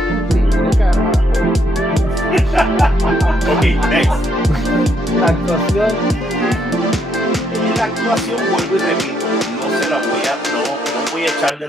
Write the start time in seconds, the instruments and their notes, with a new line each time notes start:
Already playing: 808-style bass F1, harp D4 A#4 D5, muted trumpet A4, analog synth pad D5, swell
0.00 harp F4
0.09 synth pluck F3 A3 A#3 D4 A#4, harp A4
0.21 harp D4
0.29 808-style bass F1, synth pluck F3 A3 C4 E4, supersaw synth F3 A3 E4 G4 C5, analog synth pad G4 E5 A5, kick, closed hi-hat, riser
0.33 synth pluck G4
0.52 muted trumpet C5, closed hi-hat
0.72 kick, closed hi-hat
0.93 closed hi-hat
1.14 kick, closed hi-hat
1.34 muted trumpet C5, closed hi-hat
1.43 synth pluck F3 A3 C4 E4
1.47 synth pluck G4
1.55 kick, closed hi-hat
1.66 808-style bass F1, supersaw synth F3 A3 E4 G4 C5
1.76 808-style bass F1, supersaw synth F3 A3 E4 G4 D5, muted trumpet D5, closed hi-hat
1.94 synth pluck F3 A3 C4 E4, kick, closed hi-hat
1.98 synth pluck G4
2.17 muted trumpet D5, closed hi-hat
2.38 kick, closed hi-hat
2.58 closed hi-hat
2.79 kick, closed hi-hat
2.90 808-style bass F1, supersaw synth F3 A3 E4 G4 C5
3.00 closed hi-hat
3.08 synth pluck F3 A3 C4 E4 G4, muted trumpet G5
3.21 kick, closed hi-hat
3.41 808-style bass F1, supersaw synth F3 A3 E4 G4 D5, closed hi-hat
3.60 808-style bass F1, synth pluck F3 A#3 C4 D4, supersaw synth F3 A#3 D4 G4 C5, analog synth pad A#3 D5 C6, kick, closed hi-hat
3.64 synth pluck G4
3.83 muted trumpet C5, closed hi-hat
4.03 kick, closed hi-hat
4.24 closed hi-hat
4.45 kick, closed hi-hat
4.65 muted trumpet C5, closed hi-hat
4.74 synth pluck F3 A#3 C4 D4
4.78 synth pluck G4
4.86 kick, closed hi-hat
4.97 808-style bass F1, supersaw synth F3 A#3 D4 G4 C5
5.07 808-style bass F1, supersaw synth F3 A#3 D4 G4 D5, closed hi-hat
5.25 synth pluck F3 A#3 C4 D4 G4, kick, closed hi-hat
5.48 closed hi-hat
5.69 kick, closed hi-hat
5.79 muted trumpet C5
5.90 closed hi-hat
6.10 kick, closed hi-hat
6.21 808-style bass F1, supersaw synth F3 A#3 D4 G4 C5
6.31 closed hi-hat
6.41 muted trumpet A4
6.52 kick, closed hi-hat
6.71 808-style bass F1, synth pluck F3 A3 C4 E4 A4, supersaw synth F3 A3 E4 G4 D5, analog synth pad A4 G5 E6, closed hi-hat
6.93 808-style bass F1, supersaw synth F3 A3 E4 G4 C5, harp E4, kick, snare, closed hi-hat
7.14 harp E4, muted trumpet C5, closed hi-hat
7.24 harp C5
7.34 kick, snare, closed hi-hat
7.45 harp A4
7.55 harp G4, closed hi-hat
7.66 harp A4
7.76 harp E4, kick, snare, closed hi-hat
7.96 harp E4, muted trumpet C5, closed hi-hat
8.07 harp C5
8.17 kick, snare, closed hi-hat
8.28 808-style bass F1, supersaw synth F3 A3 E4 G4 C5, harp A4
8.38 808-style bass F1, supersaw synth F3 A3 E4 G4 D5, harp G4, muted trumpet D5, analog synth pad F6, closed hi-hat
8.48 harp A4
8.58 harp E4, kick, snare, closed hi-hat
8.79 harp E4, muted trumpet D5, closed hi-hat
8.90 harp C5
9.00 kick, snare, closed hi-hat
9.10 harp A4
9.21 harp G4, closed hi-hat
9.31 harp A4
9.41 harp E4, kick, snare, closed hi-hat
9.52 808-style bass F1, supersaw synth F3 A3 E4 G4 C5
9.62 harp E4, closed hi-hat
9.72 harp C5, muted trumpet G5
9.82 kick, snare, closed hi-hat
9.93 harp A4
10.03 808-style bass F1, supersaw synth F3 A3 E4 G4 D5, harp G4, closed hi-hat
10.14 harp A4
10.24 supersaw synth F3 A#3 D4 A4 D5, analog synth pad A#3 F5 A5 D6, harp D4, kick, snare, closed hi-hat
10.44 harp D4, muted trumpet C5, snare, closed hi-hat
10.55 harp D5
10.65 kick, snare, closed hi-hat
10.76 harp A#4
10.86 harp A4, snare, closed hi-hat
10.96 harp A#4
11.07 kick, snare, closed hi-hat
11.27 harp D4, muted trumpet C5, snare, closed hi-hat
11.38 harp D5